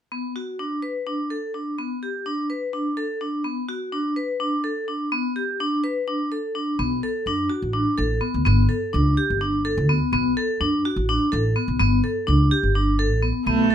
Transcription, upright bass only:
6.79 6.99 B1 medium
7.26 7.47 F#2 medium
7.62 7.83 A1 medium
7.98 8.19 A1 medium
8.34 8.44 D2 medium
8.46 8.67 G1 medium
8.94 9.14 C#2 medium
9.30 9.79 G1 medium
9.77 9.98 D2 medium
10.12 10.33 B1 medium
10.60 10.81 F#2 medium
10.96 11.17 A1 medium
11.33 11.53 A1 medium
11.68 11.78 B1 medium
11.80 12.00 G1 medium
12.28 12.48 C#2 medium
12.63 13.10 G1 medium
13.10 13.31 A1 medium
13.46 13.67 B1 medium

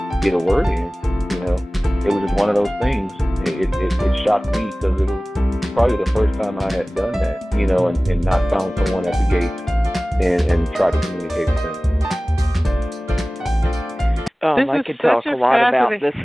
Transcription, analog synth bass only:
0.13 0.20 E1 medium
0.49 0.69 F1 loud
1.03 1.23 F1 medium
1.30 1.37 G1 soft
1.47 1.54 G1 medium
1.74 1.82 E1 loud
1.84 1.97 F1 loud
2.29 2.36 E1 loud
2.66 2.72 F1 medium
2.83 2.90 F1 medium
3.19 3.39 E1 medium
3.64 3.71 F1 medium
3.74 3.86 A#1 medium
3.91 3.98 B1 medium
4.00 4.13 C2 loud
4.45 4.52 A#1 loud
4.81 5.01 C2 medium
5.35 5.55 C2 medium
5.63 5.70 D2 soft
5.79 5.87 D2 medium
6.06 6.14 B1 medium
6.16 6.29 C2 loud
6.60 6.68 A#1 medium
6.98 7.05 C2 medium
7.15 7.22 C2 medium
7.51 7.71 A#1 medium
7.96 8.03 C2 medium
8.06 8.18 D#1 medium
8.23 8.30 E1 medium
8.33 8.45 F1 loud
8.77 8.84 G1 loud
9.14 9.33 A1 medium
9.68 9.88 A1 loud
9.95 10.02 C2 medium
10.12 10.19 C2 medium
10.39 10.46 D2 medium
10.49 10.61 D#2 loud
10.93 11.00 D2 loud
11.30 11.37 D#2 soft
11.47 11.54 D#2 medium
11.84 12.04 D2 loud
12.28 12.35 D#2 medium
12.38 12.51 D#2 medium
12.55 12.62 E2 loud
12.65 12.77 F1 loud
13.09 13.16 G1 loud
13.46 13.66 A1 loud
14.00 14.20 A1 loud

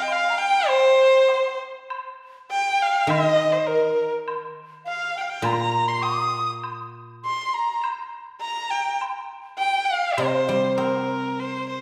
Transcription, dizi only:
0.11 0.31 F5 medium
0.30 0.40 A#5 medium
0.38 0.68 G5 loud
0.69 1.56 C5 medium
2.50 3.12 G5 medium
3.11 3.69 D#5 medium
3.68 4.12 A#4 medium
4.85 5.17 F5 medium
5.16 5.29 G5 medium
5.30 5.47 G5 medium
5.46 5.52 A#5 medium
5.51 5.59 C6 medium
5.57 5.89 A#5 medium
5.87 6.05 C6 medium
6.04 6.49 D#6 medium
7.24 7.55 C6 medium
7.54 7.84 A#5 medium
8.43 8.97 A#5 medium
9.60 9.87 G5 medium
9.90 10.21 F5 medium
10.19 10.29 C5 medium
10.27 10.36 D#5 medium
10.34 11.09 C5 medium

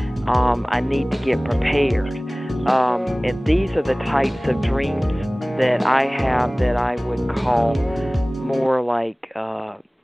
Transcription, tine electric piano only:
0.00 0.30 B2 medium
0.00 0.30 F#3 medium
0.00 0.31 G#3 medium
0.00 0.31 D#4 medium
0.34 0.46 F#3 medium
0.34 0.46 B3 medium
0.34 0.46 D#4 medium
0.34 0.47 A#4 medium
0.93 1.04 F#3 medium
0.93 1.04 B3 medium
0.93 1.04 D#4 medium
0.93 1.05 A#4 medium
1.32 1.86 D#3 loud
1.32 1.86 A#3 medium
1.32 1.86 C#4 medium
1.32 1.87 G#4 loud
1.90 2.45 D#3 medium
1.90 2.45 A#3 medium
1.90 2.45 C#4 medium
1.90 2.46 F#4 loud
2.49 2.66 D#3 medium
2.49 2.66 A#3 medium
2.49 2.66 C#4 medium
2.49 2.67 F#4 medium
3.07 3.42 C#3 medium
3.07 3.42 G#3 medium
3.07 3.42 A#3 medium
3.07 3.42 F4 medium
3.45 3.57 C#3 medium
3.45 3.58 G#3 medium
3.45 3.58 A#3 medium
3.45 3.58 F4 medium
4.05 4.16 C#3 medium
4.05 4.16 G#3 medium
4.05 4.16 A#3 medium
4.05 4.17 F4 medium
4.44 4.98 C#3 loud
4.44 4.98 G#3 medium
4.44 4.98 A#3 medium
4.44 4.98 G#4 loud
5.01 5.56 B2 medium
5.01 5.57 F#3 medium
5.01 5.57 G#3 medium
5.01 5.57 D#4 loud
5.61 5.78 B2 medium
5.61 5.78 F#3 medium
5.61 5.78 G#3 medium
5.61 5.79 D#4 medium
6.19 6.54 B2 medium
6.19 6.54 F#3 medium
6.19 6.54 G#3 medium
6.19 6.54 D#4 medium
6.57 6.69 F#3 medium
6.57 6.69 B3 medium
6.57 6.69 D#4 medium
6.57 6.70 A#4 medium
7.17 7.28 F#3 medium
7.17 7.28 B3 medium
7.17 7.28 D#4 medium
7.17 7.28 A#4 medium
7.56 8.09 D#3 loud
7.56 8.10 A#3 medium
7.56 8.10 C#4 medium
7.56 8.10 G#4 loud
8.14 8.67 D#3 medium
8.14 8.67 A#3 medium
8.14 8.67 C#4 medium
8.14 8.67 F#4 loud

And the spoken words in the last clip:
Um, I need to get prepared. Um, and these are the types of dreams that I have that I would call more like uh,